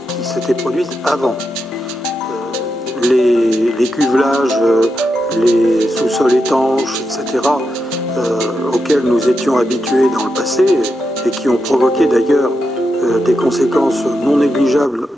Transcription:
0.09 0.41 F3 medium
0.09 0.58 C5 medium
0.09 maracas medium
0.26 0.74 E5 medium
0.42 maracas medium
0.58 0.91 F4 medium
0.58 maracas medium
0.91 1.07 C4 medium
0.91 maracas soft
1.07 maracas medium
1.23 1.72 D5 medium
1.39 1.72 A3 medium
1.39 maracas medium
1.56 maracas medium
1.72 2.04 E4 medium
1.89 maracas medium
2.04 2.37 C4 medium
2.04 2.53 G5 medium
2.04 maracas medium
2.21 2.70 B5 medium
2.53 2.86 C5 medium
2.53 maracas medium
2.86 3.03 G4 medium
2.86 maracas medium
3.03 maracas medium
3.19 3.68 D5 medium
3.35 3.68 A3 medium
3.52 maracas medium
3.68 4.00 E4 medium
3.85 maracas medium
4.00 4.33 C4 medium
4.00 4.50 G5 medium
4.00 maracas medium
4.17 4.50 C4 medium
4.17 4.66 B5 medium
4.33 4.82 G5 medium
4.33 maracas medium
4.49 4.82 C5 medium
4.49 4.65 E5 loud
4.49 maracas medium
4.66 4.98 G4 medium
4.66 5.00 C5 medium
4.82 4.99 G4 medium
4.82 maracas medium
4.98 5.15 C5 medium
4.98 5.15 D5 loud
4.98 maracas medium
5.14 5.30 A4 medium
5.14 5.44 C5 medium
5.14 5.64 B5 medium
5.31 5.64 F3 medium
5.31 5.80 A4 medium
5.31 maracas medium
5.47 5.80 F3 medium
5.47 5.64 C5 medium
5.47 maracas medium
5.63 5.97 C4 medium
5.63 5.79 F4 medium
5.63 5.80 B4 medium
5.79 6.13 F4 medium
5.79 5.95 A4 medium
5.79 maracas medium
5.97 6.29 A3 medium
5.97 6.90 A4 medium
5.97 6.45 E5 medium
5.97 maracas medium
6.12 6.45 A3 medium
6.12 6.62 G5 medium
6.28 6.77 E5 medium
6.28 maracas medium
6.46 6.78 A4 medium
6.46 maracas medium
6.61 6.94 E4 medium
6.61 7.10 C5 medium
6.78 6.94 E4 medium
6.78 maracas medium
6.94 7.10 A4 medium
6.94 maracas medium
7.10 7.25 E5 medium
7.10 7.59 F5 medium
7.26 7.59 C4 medium
7.26 7.75 E5 medium
7.26 maracas medium
7.43 7.76 C4 medium
7.43 maracas medium
7.59 7.92 G4 medium
7.59 7.74 C5 medium
7.75 8.08 C5 medium
7.75 maracas medium
7.92 8.24 F3 medium
7.92 8.41 C5 medium
7.92 maracas medium
8.08 8.41 F3 medium
8.08 8.57 E5 medium
8.24 8.72 C5 medium
8.24 maracas medium
8.41 8.73 F4 medium
8.41 maracas medium
8.57 8.89 C4 medium
8.57 9.05 A4 medium
8.73 8.89 C4 medium
8.73 9.05 C5 medium
8.73 maracas medium
8.89 9.06 F4 medium
8.89 maracas medium
9.06 9.21 C5 medium
9.06 9.54 D5 medium
9.22 9.54 A3 medium
9.22 9.70 C5 medium
9.22 maracas medium
9.38 9.71 A3 medium
9.38 maracas medium
9.54 9.87 E4 medium
9.54 9.70 A4 medium
9.71 10.03 A4 medium
9.71 maracas medium
9.86 10.19 C4 medium
9.86 10.35 G5 medium
9.86 maracas medium
10.03 10.35 C4 medium
10.03 10.52 B5 medium
10.19 10.67 G5 medium
10.19 maracas medium
10.35 10.68 C5 medium
10.35 maracas medium
10.52 10.84 G4 medium
10.52 11.00 E5 medium
10.67 10.84 G4 medium
10.67 11.17 G5 medium
10.67 maracas medium
10.84 10.99 C5 medium
10.84 maracas medium
11.00 11.15 C5 medium
11.00 11.49 D5 medium
11.16 11.49 A3 medium
11.16 11.65 C5 medium
11.16 maracas medium
11.33 11.65 A3 medium
11.33 maracas medium
11.49 11.81 E4 medium
11.49 11.64 A4 medium
11.65 11.97 A4 medium
11.65 maracas medium
11.80 12.13 C4 medium
11.80 11.97 C5 loud
11.80 11.96 G5 medium
11.97 12.29 C4 medium
11.97 12.30 A4 medium
11.97 12.45 G5 medium
12.13 12.60 G5 medium
12.29 12.59 G4 loud
12.29 12.61 C5 medium
12.45 12.77 G4 medium
12.45 12.93 E5 medium
12.61 12.77 G4 medium
12.61 12.94 F5 medium
12.61 13.10 G5 medium
12.77 13.10 F4 medium
12.77 12.93 C5 medium
12.94 13.42 A4 medium
12.94 13.42 C5 medium
13.08 13.42 F3 medium
13.08 13.24 A4 medium
13.08 13.58 A4 medium
13.25 13.58 F3 medium
13.25 13.42 G4 medium
13.41 13.74 C4 medium
13.41 13.75 F4 medium
13.58 13.90 F4 medium
13.74 14.06 A3 medium
13.74 14.34 E4 medium
13.74 13.89 E5 medium
13.90 14.22 A3 medium
13.90 14.38 E5 medium
14.06 14.53 E5 medium
14.22 14.54 A4 medium
14.39 14.71 E4 medium
14.39 14.85 C5 medium
14.54 14.71 E4 medium
14.54 14.85 D5 medium
14.54 14.85 E5 medium
14.71 14.85 A4 medium

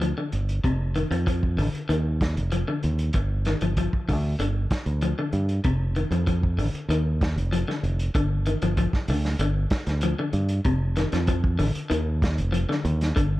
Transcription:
0.00 0.12 D2 medium
0.00 0.13 F3 medium
0.00 closed hi-hat medium
0.18 0.40 D3 medium
0.32 0.59 G1 medium
0.32 closed hi-hat soft
0.49 closed hi-hat soft
0.64 1.03 F1 medium
0.64 0.87 C3 medium
0.64 kick medium
0.64 closed hi-hat medium
0.95 1.07 D#3 medium
0.95 closed hi-hat soft
1.11 1.59 F2 medium
1.11 1.23 F3 medium
1.11 closed hi-hat soft
1.27 1.50 F3 medium
1.27 kick medium
1.27 closed hi-hat medium
1.43 kick medium
1.57 1.71 A1 medium
1.57 1.81 D3 medium
1.57 open hi-hat medium
1.75 closed hi-hat soft
1.89 2.38 D#2 medium
1.89 2.12 D#3 medium
1.89 closed hi-hat medium
2.21 kick medium
2.21 snare medium
2.21 closed hi-hat soft
2.36 2.62 F1 medium
2.36 closed hi-hat soft
2.52 2.64 F3 medium
2.52 closed hi-hat medium
2.68 2.91 D3 medium
2.83 3.09 D#2 medium
2.83 closed hi-hat soft
2.99 closed hi-hat soft
3.13 3.53 G1 medium
3.13 muted clean electric guitar stroke medium
3.13 kick medium
3.13 closed hi-hat medium
3.45 3.58 D#3 medium
3.45 snare soft
3.45 closed hi-hat soft
3.61 3.87 G1 medium
3.61 3.73 F3 medium
3.61 closed hi-hat soft
3.77 4.00 F3 medium
3.77 kick medium
3.77 closed hi-hat medium
3.93 muted fingered electric bass stroke soft
3.93 kick medium
4.09 4.34 D2 medium
4.09 4.31 D3 medium
4.09 kick medium
4.09 open hi-hat medium
4.39 4.65 G1 medium
4.39 4.63 D3 medium
4.39 closed hi-hat medium
4.71 kick medium
4.71 snare medium
4.71 closed hi-hat soft
4.86 5.12 D2 medium
4.86 closed hi-hat soft
5.01 5.14 F3 medium
5.01 closed hi-hat medium
5.19 5.41 D3 medium
5.33 5.59 G2 medium
5.33 closed hi-hat soft
5.49 closed hi-hat soft
5.64 6.03 F1 medium
5.64 5.88 C3 medium
5.64 kick medium
5.64 closed hi-hat medium
5.96 6.08 D#3 medium
5.96 closed hi-hat soft
6.11 6.59 F2 medium
6.11 6.23 F3 medium
6.11 closed hi-hat soft
6.27 6.50 F3 medium
6.27 kick medium
6.27 closed hi-hat medium
6.43 kick medium
6.58 6.71 A1 medium
6.58 6.81 D3 medium
6.58 open hi-hat medium
6.74 muted fingered electric bass stroke soft
6.74 closed hi-hat soft
6.89 7.37 D#2 medium
6.89 7.13 D#3 medium
6.89 closed hi-hat medium
7.21 kick medium
7.21 snare medium
7.21 closed hi-hat soft
7.36 7.62 F1 medium
7.36 closed hi-hat medium
7.53 7.64 F3 medium
7.53 closed hi-hat medium
7.68 7.91 D3 medium
7.68 snare soft
7.83 8.09 F1 medium
7.83 closed hi-hat soft
7.99 closed hi-hat medium
8.15 8.54 G1 medium
8.15 8.38 D3 medium
8.15 kick medium
8.15 closed hi-hat medium
8.46 8.58 D#3 medium
8.46 closed hi-hat medium
8.62 8.88 G1 medium
8.62 8.74 F3 medium
8.62 closed hi-hat soft
8.77 9.01 F3 medium
8.77 kick medium
8.77 closed hi-hat medium
8.93 muted fingered electric bass stroke soft
8.93 kick medium
8.93 snare soft
9.08 9.34 D2 medium
9.08 9.32 D3 medium
9.08 open hi-hat medium
9.25 snare soft
9.39 9.65 G1 medium
9.39 9.63 D3 medium
9.39 closed hi-hat medium
9.70 kick medium
9.70 snare medium
9.70 closed hi-hat soft
9.86 10.13 D2 medium
9.86 snare soft
9.86 closed hi-hat soft
10.01 10.14 F3 medium
10.01 closed hi-hat medium
10.19 10.42 D3 medium
10.33 10.59 G2 medium
10.33 closed hi-hat soft
10.49 closed hi-hat soft
10.65 11.04 F1 medium
10.65 10.88 C3 medium
10.65 kick medium
10.65 closed hi-hat medium
10.96 11.08 D#3 medium
10.96 snare soft
10.96 closed hi-hat soft
11.12 11.61 F2 medium
11.12 11.24 F3 medium
11.12 snare soft
11.12 closed hi-hat soft
11.27 11.51 F3 medium
11.27 kick medium
11.27 closed hi-hat medium
11.44 kick medium
11.59 11.73 A1 medium
11.59 11.82 D3 medium
11.59 open hi-hat medium
11.75 muted fingered electric bass stroke soft
11.75 closed hi-hat medium
11.90 12.40 D#2 medium
11.90 12.13 D#3 medium
11.90 closed hi-hat medium
12.22 kick medium
12.22 snare medium
12.22 closed hi-hat medium
12.38 12.64 F1 medium
12.38 closed hi-hat medium
12.52 12.64 F3 medium
12.52 closed hi-hat medium
12.69 12.92 D3 medium
12.69 snare soft
12.85 13.11 D#2 loud
12.85 closed hi-hat soft
13.01 snare soft
13.01 closed hi-hat soft
13.16 13.40 G1 medium
13.16 13.39 D3 medium
13.16 kick medium
13.16 closed hi-hat medium

